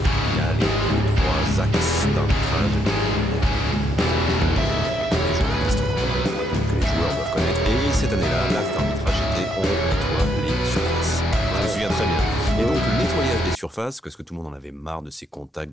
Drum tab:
CC |----------------|----------------|x---------------|----------------|
HH |o---o---o---o---|o---o---o---o---|--x-x-x-x-x-x-x-|x-x-x-x-x-x-x-x-|
SD |----o-------o---|----o-------o-o-|----o-------o---|----o-------o---|
FT |----------------|---------------o|----------------|----------------|
BD |o-------o-------|o-------o-------|o-----o-o-------|o-----o-o-------|

CC |----------------|----------------|
HH |x-x-x-x-x-x-x-x-|x-x-x-x-x-x-x-x-|
SD |----o-------o---|----o-------o---|
FT |----------------|----------------|
BD |o-----o-o-------|o-----o-o-------|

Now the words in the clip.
Il y a les deux, trois axes d'arbitrage Mm. euh, euh, qu'on nous on, on connaît journalistes quand on arrive au mois d'août, que les joueurs doivent connaître. Et cette année-là, l'axe d'arbitrage c'était on nettoie les surfaces. Je me souviens très bien. Et Oui, donc oui. le nettoyage des surfaces, parce que tout le monde en avait marre de ces contacts,